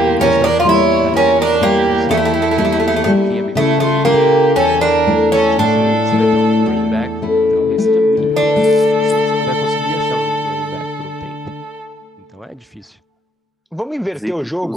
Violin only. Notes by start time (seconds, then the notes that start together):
Already playing: G4
0.21 A#4
0.44 A#4
0.58 D5
0.69 C#5
1.15 A#4
1.39 A#4
1.64 G4
2.12 E4
3.59 E4
3.83 F4
4.07 G4
4.58 A4
4.83 A#4
5.35 A4
5.60 A4
8.36 A4